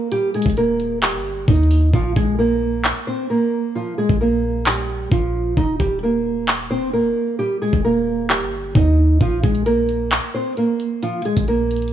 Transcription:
0.12 nylon-string guitar G3 G4, closed hi-hat
0.34 nylon-string guitar G#3 G#4, closed hi-hat
0.42 808-style bass D#1, kick, closed hi-hat
0.50 closed hi-hat
0.57 nylon-string guitar A#3 A#4, closed hi-hat
0.80 closed hi-hat
1.02 nylon-string guitar G3 G4, clap, closed hi-hat
1.14 808-style bass G1
1.48 808-style bass D#2, nylon-string guitar D#4 D#5, kick, closed hi-hat
1.56 closed hi-hat
1.63 closed hi-hat
1.71 open hi-hat
1.94 808-style bass A#1, nylon-string guitar F3 F4, kick
2.16 808-style bass A#1, nylon-string guitar G#3 G#4, kick
2.39 nylon-string guitar A#3 A#4
2.84 clap
3.07 nylon-string guitar C4 C5
3.30 nylon-string guitar A#3 A#4
3.75 nylon-string guitar F3 F4
3.98 nylon-string guitar G#3 G#4
4.09 808-style bass A#1, kick
4.21 nylon-string guitar A#3 A#4
4.66 nylon-string guitar G3 G4, clap
5.12 808-style bass A#1, nylon-string guitar F3 F4, kick
5.57 808-style bass D#1, nylon-string guitar D#4 D#5, kick
5.80 808-style bass D#1, nylon-string guitar G3 G4, kick
6.03 nylon-string guitar A#3 A#4
6.48 clap
6.70 nylon-string guitar C4 C5
6.93 nylon-string guitar A#3 A#4
7.39 nylon-string guitar G3 G4
7.62 nylon-string guitar G#3 G#4
7.73 808-style bass D#1, kick
7.85 nylon-string guitar A#3 A#4
8.30 nylon-string guitar G3 G4, clap
8.41 808-style bass G1
8.75 808-style bass D#2, nylon-string guitar D#4 D#5, kick
9.21 808-style bass A#1, nylon-string guitar F3 F4, kick, closed hi-hat
9.43 808-style bass A#1, nylon-string guitar G#3 G#4, kick, closed hi-hat
9.55 closed hi-hat
9.66 nylon-string guitar A#3 A#4, closed hi-hat
9.89 closed hi-hat
10.12 clap, closed hi-hat
10.34 nylon-string guitar C4 C5
10.57 nylon-string guitar A#3 A#4, closed hi-hat
10.80 closed hi-hat
11.03 nylon-string guitar F3 F4, closed hi-hat
11.25 nylon-string guitar G#3 G#4, closed hi-hat
11.37 808-style bass A#1, kick, closed hi-hat
11.48 nylon-string guitar A#3 A#4, closed hi-hat
11.71 closed hi-hat
11.76 closed hi-hat
11.82 closed hi-hat
11.88 closed hi-hat

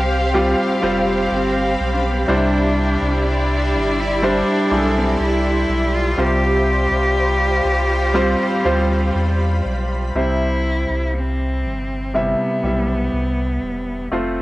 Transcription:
Already playing: sub bass C2, grand piano G3 C4 F4 C5, cello G3, violin section C4 G4 F5, ambient pad G4 C5 F5 C6
0.34 grand piano G3 C4 F4 G4, ambient pad B5
0.82 sub bass F1, grand piano G3 C4 F4 C5
1.31 sub bass G1, cello C4
1.80 sub bass B1
1.94 cello D4
2.03 cello C4
2.11 cello B3
2.20 cello C4
2.27 sub bass C2, grand piano C3 G3 D4 E4 C5, violin section G3 E4 D5, cello D4, ambient pad G4 D5 E5 C6
3.02 sub bass C2
3.28 cello D4
3.74 sub bass G1
4.01 cello E4
4.22 grand piano G3 D4 E4 C5, cello D4
4.71 sub bass B1, grand piano G3 D4 E4 G#4
4.78 grand piano A4
4.98 cello C4
5.20 sub bass C2, cello E4
5.69 sub bass B1
5.96 cello F4
6.17 sub bass C2, grand piano C3 G3 C4 F4 C5, violin section G3 F4 C5, ambient pad G4 C5 F5, cello G4
6.91 sub bass C2
7.65 sub bass C2
8.14 grand piano G3 C4 F4 C5, ambient pad B5
8.65 sub bass D2, grand piano G3 C4 F4 C5
9.15 sub bass E2
9.65 sub bass B1
10.15 sub bass C2, grand piano C3 G3 C4 E4 C5, cello E4
10.90 sub bass C2
11.18 cello C4
11.64 sub bass G1
12.14 grand piano C3 G3 E4 E5, cello B3
12.63 sub bass B1, grand piano G3 E4 E5
13.13 sub bass C2
13.63 sub bass E1
14.11 sub bass F1, grand piano A3 C4 F4 C5, cello A3

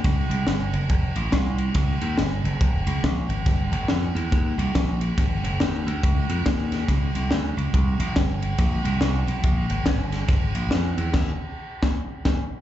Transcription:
0.04 slap bass C#2, kick, snare, ride bell
0.30 slap bass C2, ride bell
0.47 slap bass G1, snare, ride bell
0.73 slap bass F#1, ride bell
0.90 slap bass F1, kick, ride bell
1.16 slap bass A1, ride bell
1.32 slap bass C2, kick, snare, ride bell
1.58 ride bell
1.74 slap bass C#2, kick, snare, ride bell
2.01 slap bass D#2, ride bell
2.18 slap bass G1, snare, ride bell
2.44 slap bass F#1, ride bell
2.61 slap bass F1, kick, ride bell
2.86 slap bass C#2, ride bell
3.04 slap bass A#1, kick, snare, ride bell
3.29 slap bass G#1, ride bell
3.46 slap bass G1, kick, snare, ride bell
3.72 slap bass G#1, ride bell
3.88 slap bass F2, snare, ride bell
4.15 slap bass E2, ride bell
4.32 slap bass D#2, kick, ride bell
4.58 slap bass C2, ride bell
4.75 slap bass A#1, kick, snare, ride bell
5.01 ride bell
5.18 slap bass G#1, kick, snare, ride bell
5.43 slap bass F#1, ride bell
5.60 slap bass D#2, snare, ride bell
5.86 slap bass D2, ride bell
6.03 slap bass C#2, kick, ride bell
6.29 slap bass F2, ride bell
6.46 slap bass D#2, kick, snare, ride bell
6.72 snare, ride bell
6.88 slap bass C#2, kick, snare, ride bell
7.15 slap bass C2, ride bell
7.31 slap bass D2, snare, ride bell
7.57 slap bass C#2, ride bell
7.74 slap bass C2, kick, ride bell
7.99 slap bass A#1, ride bell
8.16 slap bass G1, kick, snare, ride bell
8.42 ride bell
8.58 slap bass A#1, kick, snare, ride bell
8.85 slap bass C2, ride bell
9.01 slap bass C2, snare, ride bell
9.27 slap bass B1, ride bell
9.43 slap bass A#1, kick, ride bell
9.70 slap bass G#1, ride bell
9.86 slap bass G1, kick, snare, ride bell
10.12 snare, ride bell
10.28 slap bass G#1, kick, snare, ride bell
10.55 slap bass A#1, ride bell
10.71 slap bass F2, snare, ride bell
10.97 slap bass E2, ride bell
11.14 slap bass D#2, kick, snare, crash
11.82 slap bass D#2, kick, snare
12.25 slap bass D#2, kick, snare

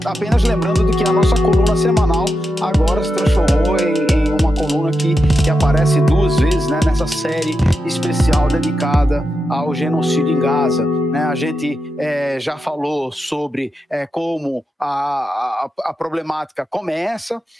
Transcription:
Already playing: ambient pad E3 F#4
0.02 closed hi-hat
0.15 closed hi-hat
0.30 ambient pad B3, kick, closed hi-hat
0.45 ambient pad G#4, closed hi-hat
0.62 closed hi-hat
0.76 kick, closed hi-hat
0.93 closed hi-hat
1.06 closed hi-hat
1.23 kick, closed hi-hat
1.36 closed hi-hat
1.53 kick, closed hi-hat
1.67 closed hi-hat
1.97 ambient pad G3, kick, closed hi-hat
2.14 closed hi-hat
2.24 ambient pad A4, closed hi-hat
2.44 ambient pad B4, closed hi-hat
2.51 ambient pad D4
2.57 closed hi-hat
2.74 kick, closed hi-hat
2.88 closed hi-hat
3.05 closed hi-hat
3.18 closed hi-hat
3.27 kick
3.35 closed hi-hat
3.48 kick, closed hi-hat
3.65 closed hi-hat
3.79 closed hi-hat
3.96 closed hi-hat
4.09 kick, closed hi-hat
4.26 closed hi-hat
4.39 ambient pad D3, kick, closed hi-hat
4.56 closed hi-hat
4.58 closed hi-hat
4.63 closed hi-hat
4.65 closed hi-hat
4.67 closed hi-hat
4.70 closed hi-hat
4.75 ambient pad A3
4.93 closed hi-hat
5.00 closed hi-hat
5.17 kick, closed hi-hat
5.24 kick
5.30 kick, closed hi-hat
5.33 closed hi-hat
5.36 closed hi-hat
5.39 kick, closed hi-hat
5.40 closed hi-hat
5.44 closed hi-hat
5.47 ambient pad E4 F#4, closed hi-hat
5.60 kick, closed hi-hat
5.77 closed hi-hat
6.08 kick, closed hi-hat
6.38 kick, closed hi-hat
6.51 closed hi-hat
6.68 closed hi-hat
6.82 ambient pad A#2, kick, closed hi-hat
6.99 closed hi-hat
7.10 ambient pad F3, closed hi-hat
7.29 closed hi-hat
7.32 closed hi-hat
7.38 ambient pad C4, closed hi-hat
7.42 closed hi-hat
7.48 closed hi-hat
7.52 closed hi-hat
7.59 kick, closed hi-hat
7.62 kick
7.66 kick
7.68 kick
7.70 kick, closed hi-hat
7.80 ambient pad D4
7.96 closed hi-hat
8.03 closed hi-hat
8.20 kick, closed hi-hat
8.33 kick, closed hi-hat
8.50 closed hi-hat
8.63 closed hi-hat
8.80 closed hi-hat
8.94 ambient pad E3, kick
9.04 ambient pad B3
9.44 ambient pad F#4
9.52 ambient pad G#4

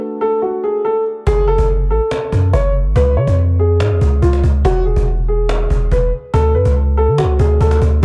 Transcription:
Already playing: felt piano A3 D4 F#4 A4
0.21 grand piano A4
0.42 grand piano F#4
0.64 grand piano G#4
0.85 grand piano A4
1.27 808-style bass F#1, grand piano G#4, cajon bass
1.48 grand piano A4
1.58 808-style bass F#1, cajon bass
1.90 808-style bass A1, grand piano A4
2.11 cajon slap
2.32 808-style bass F#2, cajon bass
2.53 808-style bass F#1, grand piano C#5, cajon bass
2.85 808-style bass G#1
2.96 808-style bass C#2, grand piano B4, cajon bass
3.17 808-style bass C#3, grand piano C#5
3.27 808-style bass F2, cajon bass
3.59 grand piano G#4
3.80 808-style bass G#2, cajon slap
3.91 808-style bass F2
4.01 808-style bass C#2, cajon bass
4.22 808-style bass C#2, grand piano F4, cajon bass
4.33 cajon slap
4.44 808-style bass C#2, cajon bass
4.65 808-style bass E1, grand piano F#4, cajon bass
4.85 grand piano G#4
4.96 808-style bass E1, cajon bass
5.28 grand piano G#4
5.49 cajon slap
5.70 808-style bass E1, cajon bass
5.91 808-style bass E1, grand piano B4, cajon bass
6.34 808-style bass D2, grand piano A4, cajon bass
6.55 808-style bass F#2, grand piano B4
6.65 808-style bass C#2, cajon bass
6.97 grand piano A4
7.08 808-style bass D3
7.18 grand piano F#4, cajon slap
7.24 808-style bass C#2
7.39 808-style bass D2, grand piano G#4, cajon bass
7.61 808-style bass D2, grand piano A4, cajon bass
7.71 cajon slap
7.82 808-style bass D2, cajon bass

